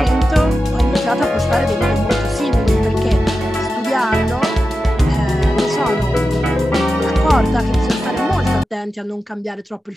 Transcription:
Already playing: horn section D#3 C4 F#4, tine electric piano F#3 A3 C4 A4, string section D#4 C5 F#5
0.07 clean electric guitar F#3 C4 D#4 A4, kick, closed hi-hat
0.22 muted clean electric guitar stroke, kick, closed hi-hat
0.35 fingered electric bass G#1, tine electric piano F3 B3 D#4 B4, clean electric guitar G#3 C#4 F4 B4, string section F4 C#5 G#5, kick, closed hi-hat
0.51 closed hi-hat
0.65 muted clean electric guitar stroke, closed hi-hat
0.79 clean electric guitar G#3 C#4 F4 B4, kick, closed hi-hat
0.93 tine electric piano C#5, muted clean electric guitar stroke, snare
1.07 clean electric guitar G#3 C#4 F4 B4, closed hi-hat
1.22 horn section C#3 B3 F4, tine electric piano D#5, muted clean electric guitar stroke, muted fingered electric bass stroke, closed hi-hat
1.37 fingered electric bass F1, muted clean electric guitar stroke, snare, closed hi-hat
1.51 horn section C#3 B3 F4, tine electric piano C#5, closed hi-hat
1.66 muted clean electric guitar stroke, snare, closed hi-hat
1.80 fingered electric bass F#1, horn section C#3 B3 F4, clean electric guitar G#3 C#4 F4 C#5, closed hi-hat
1.96 muted clean electric guitar stroke, closed hi-hat
2.09 fingered electric bass G#1, horn section C#3 B3 F4, tine electric piano B4, muted clean electric guitar stroke, snare
2.25 muted clean electric guitar stroke, closed hi-hat
2.39 clean electric guitar G#3 C#4 F4 B4, closed hi-hat
2.53 fingered electric bass A1, clean electric guitar G#3 C#4 F4 B4, kick, closed hi-hat
2.66 fingered electric bass F#1, tine electric piano G#3 A3 E4 A4, clean electric guitar A3 E4 F#4 C#5, string section F#4 E5 A5, kick, closed hi-hat
2.83 closed hi-hat
2.94 tine electric piano F#4, muted clean electric guitar stroke, closed hi-hat
3.11 clean electric guitar A3 E4 F#4 C#5, kick, closed hi-hat
3.26 muted clean electric guitar stroke, snare
3.41 clean electric guitar A3 E4 F#4 C#5, closed hi-hat
3.54 horn section C#3 A3 E4, muted clean electric guitar stroke, closed hi-hat
3.69 muted clean electric guitar stroke, closed hi-hat
3.84 horn section C#3 A3 E4, closed hi-hat
3.98 muted clean electric guitar stroke, snare, closed hi-hat
4.12 fingered electric bass E1, horn section C#3 A3 E4, clean electric guitar A3 E4 F#4 D#5, closed hi-hat
4.27 muted clean electric guitar stroke, closed hi-hat
4.42 horn section C#3 A3 E4, clean electric guitar A3 E4 F#4 C#5, snare
4.56 kick, closed hi-hat
4.70 muted clean electric guitar stroke, closed hi-hat
4.84 clean electric guitar A3 E4 F#4 C#5, kick, closed hi-hat
4.98 fingered electric bass C#2, tonewheel organ C#3 G#3 B3 E5, tine electric piano D#3 E3 B3, clean electric guitar B3 E4 G#4 C#5, string section G#4 E5 B5, kick, closed hi-hat
5.14 closed hi-hat
5.27 tine electric piano F#4, muted clean electric guitar stroke, closed hi-hat
5.41 clean electric guitar B3 E4 G#4 C#5, kick, closed hi-hat
5.56 tine electric piano G#4, muted clean electric guitar stroke, snare
5.70 clean electric guitar B3 E4 G#4 C#5, closed hi-hat
5.85 horn section C#3 B3 E4, muted clean electric guitar stroke, muted fingered electric bass stroke, closed hi-hat
5.99 fingered electric bass B1, muted clean electric guitar stroke, closed hi-hat
6.14 horn section C#3 B3 E4, tine electric piano E3 B3 D#4 B4, closed hi-hat
6.29 muted clean electric guitar stroke, snare, closed hi-hat
6.42 fingered electric bass C#2, horn section C#3 B3 E4, clean electric guitar B3 E4 G#4 D#5, closed hi-hat
6.56 tine electric piano C5, muted clean electric guitar stroke, closed hi-hat
6.71 fingered electric bass D#2, horn section D#3 C#4 G4, tonewheel organ D#3 A#3 C#4 G4, tine electric piano F3 G3 C#4, string section G4 D#5 A#5, muted clean electric guitar stroke, snare
6.87 muted clean electric guitar stroke, closed hi-hat
7.00 clean electric guitar A#3 D#4 G4 C#5, tine electric piano A#4, closed hi-hat
7.15 clean electric guitar A#3 D#4 G4 C#5, kick, closed hi-hat
7.29 fingered electric bass G#1, tine electric piano F#3 A3 C4 A4, clean electric guitar A3 D#4 F#4 C5, tonewheel organ A3 F#4, string section F#4 D#5 A5, kick, closed hi-hat
7.33 tonewheel organ C4
7.46 closed hi-hat
7.58 muted clean electric guitar stroke, closed hi-hat
7.73 clean electric guitar A3 D#4 F#4 C5, kick, closed hi-hat
7.90 snare
8.02 clean electric guitar A3 D#4 F#4 C5, closed hi-hat
8.16 horn section D#3 C4 F#4, muted fingered electric bass stroke, muted clean electric guitar stroke, closed hi-hat
8.30 fingered electric bass F#1, muted clean electric guitar stroke, closed hi-hat
8.46 horn section D#3 C4 F#4, tine electric piano F#3 A3 C4, closed hi-hat
8.60 muted clean electric guitar stroke

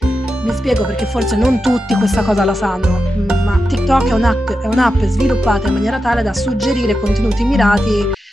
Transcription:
Already playing: balafon G4
0.01 upright bass C2, balafon C4, steel-string acoustic guitar C5, calabash thump, calabash click
0.24 balafon A5
0.28 steel-string acoustic guitar D5
0.48 upright bass C2, balafon D5, calabash click
0.71 upright bass C2, balafon C5, calabash thump
0.76 steel-string acoustic guitar E5
0.85 calabash click
0.94 balafon C5, calabash click
0.99 steel-string acoustic guitar G5
1.08 calabash click
1.18 balafon G4, steel-string acoustic guitar A5, calabash click
1.31 calabash click
1.41 upright bass G1, balafon D5, steel-string acoustic guitar G5, calabash thump
1.55 calabash click
1.66 steel-string acoustic guitar F5, calabash click
1.90 balafon G3, steel-string acoustic guitar G5
2.01 calabash click
2.12 upright bass G1, balafon A#4, steel-string acoustic guitar E5, calabash thump, calabash click
2.36 balafon G4, steel-string acoustic guitar D5
2.48 calabash click
2.59 balafon A4
2.83 upright bass F1, balafon F3, steel-string acoustic guitar C5, calabash thump, calabash click
2.95 calabash click
3.06 balafon D5
3.29 upright bass F1, balafon G4, steel-string acoustic guitar F5, calabash click
3.53 upright bass F1, balafon F4, calabash thump
3.66 calabash click
3.77 balafon F4, steel-string acoustic guitar D5, calabash click
3.89 calabash click
4.00 balafon C4, steel-string acoustic guitar C5, calabash click
4.12 calabash click
4.24 upright bass C2, balafon C5, calabash thump
4.36 calabash click
4.48 calabash click
4.72 balafon C4, steel-string acoustic guitar A4
4.83 calabash click
4.94 upright bass F1, balafon A4, calabash thump, calabash click
5.19 balafon F4, steel-string acoustic guitar C5
5.30 calabash click
5.42 balafon G4, steel-string acoustic guitar D5
5.65 upright bass C2, balafon C4, steel-string acoustic guitar E5, calabash thump, calabash click
5.77 calabash click
5.90 balafon A5
6.01 calabash click
6.13 upright bass C2, balafon D5, calabash click
6.36 upright bass C2, balafon C5, calabash thump, calabash click
6.48 calabash click
6.60 balafon C5, steel-string acoustic guitar C5
6.83 balafon G4, calabash click
6.95 calabash click
7.06 upright bass G1, steel-string acoustic guitar G4, balafon D5, calabash thump
7.31 steel-string acoustic guitar A#4
7.42 calabash click
7.54 balafon G3
7.65 calabash click
7.77 upright bass G1, balafon A#4, steel-string acoustic guitar D5, calabash thump
7.90 calabash click
8.01 balafon G4, calabash click

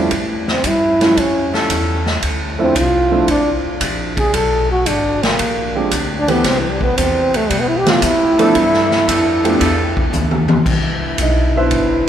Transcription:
Already playing: grand piano C#4 E4
0.11 upright bass A2, kick, ride
0.48 trombone C4, snare
0.64 upright bass G2, trombone E4, kick, hi-hat pedal, ride
1.01 grand piano F3 G3 A3 C#4 E4, snare, ride
1.17 upright bass F2, trombone C#4, kick, ride
1.53 saxophone section G3 C#4 F4 A4, snare
1.70 upright bass E2, kick, hi-hat pedal, ride
2.06 snare
2.22 upright bass D2, kick, ride
2.59 grand piano F3 A3 C4 D4 E4, trombone C4
2.75 upright bass C2, trombone F4, kick, hi-hat pedal, ride
3.11 grand piano F3 A3 C4 D4 E4
3.28 upright bass A1, trombone D4, kick, ride
3.65 muted upright bass stroke
3.81 upright bass A#1, kick, hi-hat pedal, ride
4.17 trombone G#4, kick, ride
4.33 upright bass B1, trombone A4, kick, ride
4.72 trombone F#4
4.86 upright bass G#1, trombone D4, kick, hi-hat pedal, ride
5.23 trombone A#3, snare, ride
5.39 upright bass A#1, kick, ride
5.75 grand piano F3 G#3 C4 D4 G4
5.91 upright bass D2, kick, hi-hat pedal, ride
6.20 trombone D4
6.28 grand piano E3 A3 B3 C4 G4, saxophone section A3 C4 G4 B4, ride
6.33 trombone B3
6.44 upright bass C2, trombone C4, kick, snare, ride
6.59 trombone E3
6.71 trombone G3
6.81 trombone B3, kick
6.97 upright bass E2, trombone C4, kick, hi-hat pedal, ride
7.34 trombone A3, ride
7.50 upright bass B2, trombone G3, kick, ride
7.60 trombone B3
7.68 trombone E4
7.78 trombone G4
7.86 grand piano E3 A3 B3 C4 G4, snare, ride
7.90 trombone F4
8.02 upright bass A2, trombone E4, kick, hi-hat pedal, ride
8.38 saxophone section F3 G3 B3 A4, grand piano F3 A3 B3 D4 A4, ride
8.55 upright bass G2, kick, ride
8.74 snare
8.91 snare
9.08 upright bass F2, saxophone section F3 G3 B3 A4, kick, hi-hat pedal, ride
9.44 grand piano F3 A3 B3 D4 G4, ride
9.59 upright bass E2, saxophone section G3 B3 F4 A4, kick, ride
9.97 kick
10.13 upright bass D2, hi-hat pedal, high tom
10.31 high tom
10.48 high tom
10.66 upright bass C2, saxophone section E3 D4 E4, kick, crash
11.18 upright bass B1, kick, hi-hat pedal, ride
11.22 grand piano D#4 D#5
11.56 grand piano B2 D4 E4 B4 C5 E5
11.71 upright bass G1, kick, ride

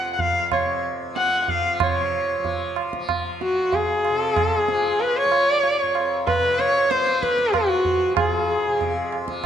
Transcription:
Already playing: tanpura F2 C3 F3, sarangi F#5
0.13 sarangi F#5
0.19 sarangi F5, tabla tin, tabla ge
0.51 tanpura C3, sarangi C#5, tabla na, tabla ge
1.09 tanpura F3
1.16 sarangi F#5, tabla te
1.42 sarangi F#5
1.48 sarangi F5, tabla tin, tabla ge
1.66 tanpura F3
1.80 tanpura C3, sarangi C#5, tabla na, tabla ge
2.39 tanpura F3
2.45 tabla tin, tabla ge
2.76 tabla na
2.93 tanpura F3, tabla ke
3.09 tabla na, tabla ge
3.41 sarangi F#4, tabla te
3.52 tanpura F2
3.73 sarangi G#4, tabla tin, tabla ge
4.05 tabla na
4.10 tanpura C3
4.19 sarangi A4
4.31 sarangi G#4
4.36 tabla na, tabla ge
4.45 sarangi A4
4.57 sarangi G#4
4.67 tanpura F3, tabla te
5.00 sarangi B4, tabla tin
5.17 sarangi C#5
5.25 tanpura F3
5.32 tabla na
5.63 tabla tin
5.83 tanpura F2
5.95 tabla na
6.27 sarangi B4, tabla na, tabla ge
6.39 tanpura C3
6.59 sarangi C#5, tabla te
6.90 sarangi C5, tabla te
6.96 tanpura F3
7.07 tabla te
7.22 sarangi B4, tabla ke
7.38 tabla te
7.53 tanpura F3, sarangi F#4, tabla na, tabla ge
7.85 tabla ge
8.11 tanpura F2
8.17 sarangi G#4, tabla na, tabla ge
8.68 tanpura C3
8.81 tabla tin, tabla ge
9.12 tabla na
9.25 tanpura F3, tabla ke

